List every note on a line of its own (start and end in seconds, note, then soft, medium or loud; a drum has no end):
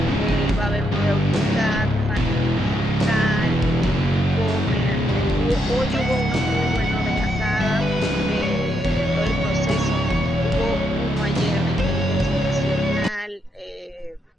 0.08 0.47 C#1 medium
0.08 0.48 C#2 medium
0.08 0.48 G#2 loud
0.08 0.48 C#3 loud
0.29 kick medium
0.49 0.88 C#1 medium
0.49 0.83 C#2 medium
0.49 0.83 G#2 medium
0.49 kick loud
0.49 crash medium
0.91 1.30 G1 loud
0.91 1.32 G2 medium
0.91 1.32 D3 medium
0.91 1.32 G3 medium
1.33 1.72 C#1 loud
1.33 1.73 C#2 loud
1.33 1.74 G#2 loud
1.33 1.74 C#3 loud
1.33 snare loud
1.33 crash medium
1.75 2.14 C#1 medium
1.75 2.08 C#2 medium
1.75 2.08 G#2 medium
2.16 2.55 E1 loud
2.16 2.57 E2 medium
2.16 2.57 B2 medium
2.16 2.57 E3 loud
2.16 kick loud
2.16 crash medium
2.59 3.38 C#1 loud
2.59 3.40 C#2 medium
2.59 3.41 G#2 loud
2.59 3.41 C#3 medium
3.00 snare loud
3.00 crash medium
3.41 3.80 E1 medium
3.41 3.82 E2 loud
3.41 3.82 B2 loud
3.41 3.83 E3 loud
3.62 kick medium
3.83 4.63 F#1 loud
3.83 4.65 F#2 medium
3.83 4.66 C#3 loud
3.83 4.66 F#3 loud
3.83 kick loud
3.83 crash medium
4.48 snare soft
4.66 5.06 C#1 loud
4.66 5.07 C#2 medium
4.66 5.08 G#2 loud
4.66 5.08 C#3 loud
4.66 high tom medium
5.08 5.48 G1 medium
5.08 5.49 G2 loud
5.08 5.49 D3 loud
5.08 5.50 G3 loud
5.08 mid tom medium
5.30 kick medium
5.49 6.30 C#1 loud
5.49 6.32 C#2 medium
5.49 6.33 G#2 medium
5.49 6.33 C#3 loud
5.49 kick medium
5.49 crash loud
5.49 crash medium
5.94 7.57 F#5 medium
6.33 6.73 E1 loud
6.33 6.74 E2 loud
6.33 6.75 B2 loud
6.33 6.75 E3 medium
6.33 snare loud
6.33 crash medium
6.75 7.15 C#1 medium
6.75 7.16 C#2 medium
6.75 7.17 G#2 loud
6.75 7.17 C#3 loud
6.75 kick loud
7.17 7.57 C#1 medium
7.17 7.52 C#2 medium
7.17 7.52 G#2 medium
7.17 kick medium
7.17 crash soft
7.59 7.98 G1 loud
7.59 8.00 G2 medium
7.59 8.01 D3 medium
7.59 8.01 G3 loud
7.59 7.80 E5 medium
7.81 8.42 B4 medium
8.01 8.41 C#1 loud
8.01 8.42 C#2 medium
8.01 8.42 G#2 loud
8.01 8.43 C#3 loud
8.01 snare loud
8.01 crash medium
8.43 8.83 C#1 medium
8.43 8.77 C#2 medium
8.43 8.77 G#2 medium
8.43 10.91 C#5 loud
8.85 9.24 E1 loud
8.85 9.26 E2 medium
8.85 9.27 B2 medium
8.85 9.27 E3 loud
8.85 kick loud
8.85 crash medium
9.27 10.07 C#1 loud
9.27 10.10 C#2 medium
9.27 10.10 G#2 loud
9.27 10.10 C#3 loud
9.27 kick loud
9.69 snare loud
9.69 crash medium
10.10 10.50 E1 loud
10.10 10.52 E2 loud
10.10 10.52 B2 loud
10.10 10.53 E3 loud
10.10 kick medium
10.52 11.33 C#1 loud
10.52 11.36 C#2 medium
10.52 11.36 G#2 loud
10.52 11.36 C#3 loud
10.52 kick loud
10.52 crash medium
11.16 snare soft
11.35 11.76 E1 medium
11.35 11.78 E2 medium
11.35 11.78 B2 loud
11.35 11.78 E3 loud
11.35 snare loud
11.35 crash medium
11.78 12.18 F#1 medium
11.78 12.20 F#2 medium
11.78 12.20 C#3 loud
11.78 12.20 F#3 loud
11.78 13.01 C#5 loud
11.78 kick loud
12.20 13.01 C#1 loud
12.20 13.04 C#2 medium
12.20 13.04 G#2 loud
12.20 13.04 C#3 loud
12.20 kick loud
12.20 crash medium
13.04 13.08 E1 loud
13.04 13.08 E2 medium
13.04 13.08 B2 medium
13.04 13.08 B4 medium
13.04 crash medium